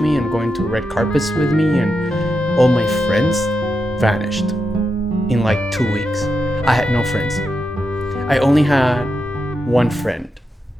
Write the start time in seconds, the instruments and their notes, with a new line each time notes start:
Already playing: nylon-string guitar A#3, clarinet F4
0.19 nylon-string guitar C4
0.58 nylon-string guitar G3
0.67 clarinet G4
0.96 nylon-string guitar G#2, clarinet G#4
1.02 clarinet G4
1.10 clarinet G#4
1.36 nylon-string guitar F4
1.54 clarinet A#4
1.72 nylon-string guitar F3
2.11 nylon-string guitar D#3, clarinet C5
2.48 nylon-string guitar F3
2.86 nylon-string guitar G#3
3.23 nylon-string guitar G#2
3.62 nylon-string guitar F#4
3.99 nylon-string guitar G#3
4.37 nylon-string guitar F#3
4.75 nylon-string guitar G#3
5.11 nylon-string guitar F#3
5.48 nylon-string guitar G2, clarinet D5
5.77 clarinet B4
5.84 nylon-string guitar D4
6.05 clarinet C5
6.21 nylon-string guitar D3
6.60 nylon-string guitar C3, clarinet B4
6.97 nylon-string guitar D3
7.36 nylon-string guitar G3
7.47 clarinet G4
7.76 nylon-string guitar G2, clarinet G4
8.15 nylon-string guitar B3
8.54 nylon-string guitar D3
8.65 clarinet F4
8.94 nylon-string guitar C3, clarinet G4
9.35 nylon-string guitar D3
9.54 clarinet D4
9.75 nylon-string guitar F3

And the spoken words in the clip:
me and going to red carpets with me and all my friends vanished in like two weeks. I had no friends. I only had one friend.